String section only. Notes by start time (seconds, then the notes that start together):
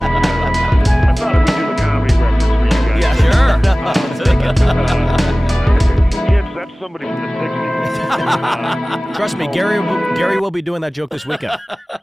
Already playing: D3 F3 G#3 B3 E4
0.70 D3 F3 G#3 B3 E4
1.16 D3 F3 G#3 B3 E4
2.07 C3 E3 A3 B3 E4
3.19 C3 E3 A3 B3 E4
3.63 C3 E3 A3 B3 E4
4.24 C3 E3 A3 B3 E4
4.55 D3 F3 G#3 B3 E4
5.65 D3 F3 G#3 B3 E4
6.11 D3 F3 G#3 B3 E4
7.02 B2 C3 E3 A3 E4
8.14 B2 C3 E3 A3 E4
8.58 C3 E3 A3 B3 E4
9.19 C3 E3 A3 B3 E4
9.50 D3 F3 G#3 B3 E4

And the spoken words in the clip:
Uh, I thought we'd do the comedy reference for you guys. Yeah, but- Sure. um, take it. uh, kids, that's somebody from the '60s. Trust me, so- Gary Gary will be doing that joke this weekend.